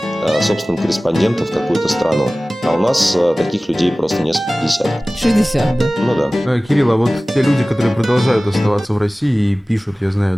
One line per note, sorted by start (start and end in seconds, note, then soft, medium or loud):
0.00 0.23 A2 medium
0.00 0.23 E3 medium
0.00 0.23 G3 medium
0.00 0.23 C#4 medium
0.00 0.23 E4 soft
0.00 0.23 A4 medium
0.00 0.24 C#5 medium
0.27 0.86 E5 medium
0.40 0.51 A2 medium
0.40 0.51 E3 medium
0.40 0.51 G3 medium
0.40 0.51 C#4 medium
0.40 0.51 E4 medium
0.40 0.51 A4 medium
0.77 0.97 A2 medium
0.77 0.98 E3 medium
0.77 0.98 G3 medium
0.77 0.98 C#4 medium
0.77 0.98 E4 medium
0.77 0.98 A4 medium
0.86 1.11 D5 medium
1.14 1.25 A2 medium
1.14 1.25 E3 medium
1.14 1.25 G3 medium
1.14 1.26 C#4 medium
1.14 1.26 E4 medium
1.14 1.26 A4 medium
1.14 1.38 C#5 medium
1.38 1.72 A4 medium
1.51 1.72 D3 medium
1.51 1.72 A3 medium
1.51 1.72 C4 medium
1.51 1.72 F#4 medium
1.51 1.72 A4 medium
1.75 2.09 A#4 medium
1.89 2.00 D3 medium
1.89 2.00 A3 medium
1.89 2.00 C4 medium
1.89 2.00 F#4 medium
1.89 2.00 A4 medium
2.12 2.25 C5 medium
2.26 2.46 D3 soft
2.26 2.46 A3 soft
2.26 2.46 C4 medium
2.26 2.47 F#4 medium
2.26 2.47 A4 medium
2.26 2.34 D5 medium
2.50 2.87 C5 medium
2.62 2.73 D3 medium
2.62 2.73 A3 medium
2.62 2.74 C4 medium
2.62 2.73 F#4 medium
2.62 2.74 A4 medium
2.87 4.08 A#4 medium
2.99 3.20 G2 medium
2.99 3.20 D3 soft
2.99 3.20 F3 medium
2.99 3.20 A#3 medium
2.99 3.20 D4 medium
2.99 3.20 G4 medium
3.36 3.47 G2 medium
3.36 3.48 D3 medium
3.36 3.47 F3 medium
3.36 3.48 A#3 medium
3.36 3.48 D4 medium
3.36 3.48 G4 medium
3.73 3.94 G2 soft
3.73 3.94 D3 medium
3.73 3.94 F3 medium
3.73 3.94 A#3 medium
3.73 3.94 D4 medium
3.73 3.94 G4 medium
4.10 4.21 G2 medium
4.10 4.21 D3 medium
4.10 4.21 F3 medium
4.10 4.21 A#3 medium
4.10 4.21 D4 medium
4.10 4.21 G4 medium
4.35 4.49 G5 medium
4.47 4.67 A#2 medium
4.47 4.68 D3 medium
4.47 4.68 F3 medium
4.47 4.68 A#3 medium
4.47 4.68 D4 medium
4.47 4.68 A4 medium
4.47 5.07 F5 loud
4.84 4.95 A#2 medium
4.84 4.95 D3 medium
4.84 4.95 F3 medium
4.84 4.95 A#3 medium
4.84 4.96 D4 medium
4.84 4.95 A4 medium
5.07 5.23 D5 medium
5.21 5.42 A#2 medium
5.21 5.42 D3 medium
5.21 5.42 F3 medium
5.21 5.42 A#3 medium
5.21 5.42 D4 medium
5.21 5.42 A4 medium
5.21 5.80 C5 medium
5.58 5.69 A#2 medium
5.58 5.69 D3 medium
5.58 5.69 F3 medium
5.58 5.69 A#3 medium
5.58 5.70 D4 medium
5.58 5.70 A4 medium
5.80 6.28 A#4 medium
5.96 6.16 D#3 medium
5.96 6.16 G3 medium
5.96 6.16 A#3 medium
5.96 6.16 D4 medium
5.96 6.16 G4 medium
6.32 6.43 D#3 medium
6.32 6.43 G3 medium
6.32 6.43 A#3 medium
6.32 6.44 D4 medium
6.32 6.44 G4 medium
6.69 6.89 D#3 medium
6.69 6.90 G3 medium
6.69 6.90 A#3 medium
6.69 6.90 D4 medium
6.69 6.90 G4 medium
7.05 7.17 D#3 medium
7.05 7.17 G3 medium
7.05 7.17 A#3 medium
7.05 7.17 D4 medium
7.05 7.17 G4 medium
7.28 7.44 D5 medium
7.43 7.63 A2 medium
7.43 7.63 E3 medium
7.43 7.64 G3 medium
7.43 7.64 C#4 medium
7.43 7.64 E4 medium
7.43 7.64 A4 medium
7.43 8.03 C#5 medium
7.80 7.91 A2 medium
7.80 7.91 E3 medium
7.80 7.91 G3 medium
7.80 7.91 C#4 medium
7.80 7.91 E4 medium
7.80 7.91 A4 medium
8.03 8.18 B4 medium
8.16 8.37 A2 medium
8.16 8.37 E3 medium
8.16 8.37 G3 medium
8.16 8.38 C#4 medium
8.16 8.38 E4 medium
8.16 8.38 A4 medium
8.16 8.77 A4 medium
8.53 8.65 A2 medium
8.53 8.65 E3 medium
8.53 8.65 G3 medium
8.53 8.65 C#4 medium
8.53 8.65 E4 medium
8.53 8.65 A4 medium
8.78 8.85 G4 medium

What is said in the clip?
собственным корреспондентом в какую-то страну. А у нас э, таких людей просто несколько десятков. 60, да. Ну да. Э, Кирилл, а вот те люди, которые продолжают оставаться в России и пишут, я знаю,